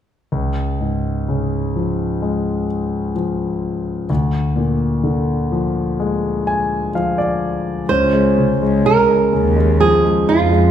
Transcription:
0, 0, Header, 1, 4, 480
1, 0, Start_track
1, 0, Key_signature, -5, "major"
1, 0, Tempo, 943396
1, 167, Time_signature, 4, 2, 24, 8
1, 3045, Tempo, 955414
1, 5415, End_track
2, 0, Start_track
2, 0, Title_t, "Nylon-string guitar"
2, 0, Program_c, 0, 24
2, 4003, Note_on_c, 0, 72, 77
2, 4487, Note_off_c, 0, 72, 0
2, 4489, Note_on_c, 0, 70, 73
2, 4948, Note_off_c, 0, 70, 0
2, 4964, Note_on_c, 0, 68, 73
2, 5207, Note_on_c, 0, 65, 66
2, 5212, Note_off_c, 0, 68, 0
2, 5415, Note_off_c, 0, 65, 0
2, 5415, End_track
3, 0, Start_track
3, 0, Title_t, "Grand piano"
3, 0, Program_c, 1, 0
3, 163, Note_on_c, 1, 37, 42
3, 259, Control_c, 1, 64, 127
3, 409, Note_on_c, 1, 44, 31
3, 654, Note_on_c, 1, 49, 35
3, 895, Note_on_c, 1, 53, 36
3, 1130, Note_on_c, 1, 56, 37
3, 1347, Note_off_c, 1, 44, 0
3, 1587, Note_off_c, 1, 49, 0
3, 1597, Note_off_c, 1, 53, 0
3, 1605, Note_on_c, 1, 53, 37
3, 2062, Note_off_c, 1, 37, 0
3, 2065, Note_off_c, 1, 56, 0
3, 2070, Note_off_c, 1, 53, 0
3, 2084, Note_on_c, 1, 38, 48
3, 2092, Control_c, 1, 64, 0
3, 2184, Control_c, 1, 64, 127
3, 2321, Note_on_c, 1, 46, 37
3, 2562, Note_on_c, 1, 50, 36
3, 2808, Note_on_c, 1, 53, 37
3, 3051, Note_on_c, 1, 56, 43
3, 3264, Note_off_c, 1, 46, 0
3, 3289, Note_on_c, 1, 80, 51
3, 3503, Note_off_c, 1, 50, 0
3, 3510, Note_off_c, 1, 80, 0
3, 3521, Note_off_c, 1, 53, 0
3, 3529, Note_on_c, 1, 53, 41
3, 3531, Note_on_c, 1, 77, 47
3, 3640, Note_off_c, 1, 77, 0
3, 3646, Note_on_c, 1, 74, 49
3, 3986, Note_off_c, 1, 38, 0
3, 3986, Note_off_c, 1, 74, 0
3, 3988, Note_off_c, 1, 56, 0
3, 3993, Note_off_c, 1, 53, 0
3, 4006, Note_on_c, 1, 61, 50
3, 4012, Control_c, 1, 64, 0
3, 4092, Control_c, 1, 64, 127
3, 4123, Note_on_c, 1, 56, 43
3, 4248, Note_on_c, 1, 49, 38
3, 4364, Note_off_c, 1, 56, 0
3, 4371, Note_on_c, 1, 56, 41
3, 4478, Note_off_c, 1, 49, 0
3, 4486, Note_on_c, 1, 49, 40
3, 4596, Note_off_c, 1, 56, 0
3, 4603, Note_on_c, 1, 56, 42
3, 4718, Note_off_c, 1, 49, 0
3, 4726, Note_on_c, 1, 49, 42
3, 4835, Note_off_c, 1, 56, 0
3, 4842, Note_on_c, 1, 56, 43
3, 4965, Note_on_c, 1, 53, 54
3, 5078, Note_off_c, 1, 56, 0
3, 5085, Note_on_c, 1, 56, 39
3, 5315, Note_off_c, 1, 56, 0
3, 5322, Note_on_c, 1, 56, 44
3, 5415, Note_off_c, 1, 49, 0
3, 5415, Note_off_c, 1, 53, 0
3, 5415, Note_off_c, 1, 56, 0
3, 5415, Note_off_c, 1, 61, 0
3, 5415, End_track
4, 0, Start_track
4, 0, Title_t, "Cello section"
4, 0, Program_c, 2, 48
4, 4002, Note_on_c, 2, 37, 62
4, 4345, Note_off_c, 2, 37, 0
4, 4362, Note_on_c, 2, 37, 67
4, 4588, Note_off_c, 2, 37, 0
4, 4724, Note_on_c, 2, 39, 77
4, 5065, Note_off_c, 2, 39, 0
4, 5205, Note_on_c, 2, 41, 72
4, 5415, Note_off_c, 2, 41, 0
4, 5415, End_track
0, 0, End_of_file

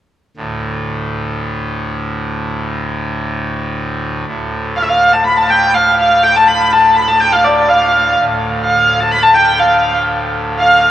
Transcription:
0, 0, Header, 1, 3, 480
1, 0, Start_track
1, 0, Tempo, 487409
1, 363, Time_signature, 2, 2, 24, 8
1, 10736, End_track
2, 0, Start_track
2, 0, Title_t, "Hurdy-gurdy"
2, 0, Program_c, 0, 110
2, 4688, Note_on_c, 0, 77, 76
2, 4748, Note_on_c, 0, 76, 64
2, 4751, Note_off_c, 0, 77, 0
2, 4820, Note_off_c, 0, 76, 0
2, 4820, Note_on_c, 0, 77, 78
2, 5051, Note_off_c, 0, 77, 0
2, 5051, Note_on_c, 0, 81, 79
2, 5164, Note_on_c, 0, 83, 90
2, 5168, Note_off_c, 0, 81, 0
2, 5293, Note_off_c, 0, 83, 0
2, 5293, Note_on_c, 0, 81, 79
2, 5420, Note_off_c, 0, 81, 0
2, 5420, Note_on_c, 0, 79, 84
2, 5658, Note_off_c, 0, 79, 0
2, 5658, Note_on_c, 0, 77, 79
2, 5889, Note_off_c, 0, 77, 0
2, 5889, Note_on_c, 0, 77, 79
2, 6138, Note_off_c, 0, 77, 0
2, 6138, Note_on_c, 0, 79, 87
2, 6265, Note_off_c, 0, 79, 0
2, 6265, Note_on_c, 0, 81, 78
2, 6381, Note_off_c, 0, 81, 0
2, 6381, Note_on_c, 0, 83, 85
2, 6626, Note_off_c, 0, 83, 0
2, 6626, Note_on_c, 0, 81, 76
2, 6861, Note_off_c, 0, 81, 0
2, 6861, Note_on_c, 0, 83, 82
2, 6972, Note_off_c, 0, 83, 0
2, 6972, Note_on_c, 0, 81, 70
2, 7095, Note_off_c, 0, 81, 0
2, 7095, Note_on_c, 0, 79, 86
2, 7213, Note_off_c, 0, 79, 0
2, 7213, Note_on_c, 0, 77, 67
2, 7335, Note_off_c, 0, 77, 0
2, 7335, Note_on_c, 0, 74, 66
2, 7573, Note_off_c, 0, 74, 0
2, 7573, Note_on_c, 0, 77, 64
2, 8049, Note_off_c, 0, 77, 0
2, 8513, Note_on_c, 0, 77, 68
2, 8868, Note_off_c, 0, 77, 0
2, 8868, Note_on_c, 0, 81, 77
2, 8980, Note_on_c, 0, 83, 99
2, 8986, Note_off_c, 0, 81, 0
2, 9091, Note_on_c, 0, 81, 78
2, 9111, Note_off_c, 0, 83, 0
2, 9205, Note_on_c, 0, 79, 83
2, 9217, Note_off_c, 0, 81, 0
2, 9449, Note_off_c, 0, 79, 0
2, 9449, Note_on_c, 0, 77, 67
2, 9825, Note_off_c, 0, 77, 0
2, 10430, Note_on_c, 0, 77, 81
2, 10736, Note_off_c, 0, 77, 0
2, 10736, End_track
3, 0, Start_track
3, 0, Title_t, "Pipe organ"
3, 0, Program_c, 1, 19
3, 360, Note_on_c, 1, 45, 53
3, 363, Note_on_c, 1, 38, 49
3, 4182, Note_off_c, 1, 45, 0
3, 4183, Note_off_c, 1, 38, 0
3, 4202, Note_on_c, 1, 45, 51
3, 4203, Note_on_c, 1, 38, 51
3, 8032, Note_off_c, 1, 38, 0
3, 8036, Note_off_c, 1, 45, 0
3, 8052, Note_on_c, 1, 38, 53
3, 8056, Note_on_c, 1, 45, 52
3, 10736, Note_off_c, 1, 38, 0
3, 10736, Note_off_c, 1, 45, 0
3, 10736, End_track
0, 0, End_of_file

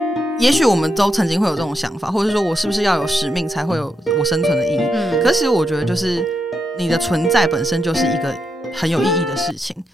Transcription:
0, 0, Header, 1, 2, 480
1, 0, Start_track
1, 0, Key_signature, -2, "major"
1, 0, Tempo, 706714
1, 2507, Time_signature, 12, 3, 24, 8
1, 6456, End_track
2, 0, Start_track
2, 0, Title_t, "Steel-string acoustic guitar"
2, 0, Program_c, 0, 25
2, 0, Note_on_c, 0, 63, 48
2, 0, Note_on_c, 0, 65, 71
2, 97, Note_off_c, 0, 63, 0
2, 107, Note_on_c, 0, 63, 43
2, 346, Note_off_c, 0, 63, 0
2, 357, Note_on_c, 0, 63, 63
2, 362, Note_on_c, 0, 67, 42
2, 656, Note_off_c, 0, 65, 0
2, 783, Note_off_c, 0, 63, 0
2, 1065, Note_on_c, 0, 51, 78
2, 1498, Note_off_c, 0, 51, 0
2, 1553, Note_on_c, 0, 75, 49
2, 1795, Note_off_c, 0, 67, 0
2, 1800, Note_on_c, 0, 63, 57
2, 1805, Note_on_c, 0, 67, 43
2, 2030, Note_off_c, 0, 75, 0
2, 2047, Note_on_c, 0, 75, 43
2, 2225, Note_off_c, 0, 63, 0
2, 2487, Note_off_c, 0, 67, 0
2, 2488, Note_off_c, 0, 75, 0
2, 2512, Note_on_c, 0, 46, 69
2, 2760, Note_on_c, 0, 70, 55
2, 2941, Note_off_c, 0, 46, 0
2, 3011, Note_on_c, 0, 74, 57
2, 3245, Note_on_c, 0, 58, 62
2, 3249, Note_on_c, 0, 65, 57
2, 3469, Note_off_c, 0, 70, 0
2, 3477, Note_on_c, 0, 70, 60
2, 3668, Note_off_c, 0, 58, 0
2, 3953, Note_on_c, 0, 46, 72
2, 4183, Note_off_c, 0, 70, 0
2, 4191, Note_on_c, 0, 70, 54
2, 4382, Note_off_c, 0, 46, 0
2, 4428, Note_off_c, 0, 74, 0
2, 4431, Note_on_c, 0, 75, 51
2, 4680, Note_on_c, 0, 58, 50
2, 4681, Note_off_c, 0, 65, 0
2, 4684, Note_on_c, 0, 65, 58
2, 4908, Note_off_c, 0, 70, 0
2, 4918, Note_on_c, 0, 70, 53
2, 5105, Note_off_c, 0, 58, 0
2, 5359, Note_off_c, 0, 75, 0
2, 5363, Note_off_c, 0, 70, 0
2, 5393, Note_on_c, 0, 41, 68
2, 5394, Note_on_c, 0, 60, 44
2, 5399, Note_off_c, 0, 65, 0
2, 5402, Note_on_c, 0, 65, 48
2, 5404, Note_on_c, 0, 72, 47
2, 5626, Note_off_c, 0, 72, 0
2, 5629, Note_on_c, 0, 72, 42
2, 5821, Note_off_c, 0, 41, 0
2, 5866, Note_off_c, 0, 72, 0
2, 5869, Note_on_c, 0, 72, 49
2, 6092, Note_on_c, 0, 69, 86
2, 6095, Note_off_c, 0, 60, 0
2, 6097, Note_on_c, 0, 60, 59
2, 6355, Note_off_c, 0, 65, 0
2, 6358, Note_on_c, 0, 65, 49
2, 6456, Note_off_c, 0, 60, 0
2, 6456, Note_off_c, 0, 65, 0
2, 6456, Note_off_c, 0, 69, 0
2, 6456, Note_off_c, 0, 72, 0
2, 6456, End_track
0, 0, End_of_file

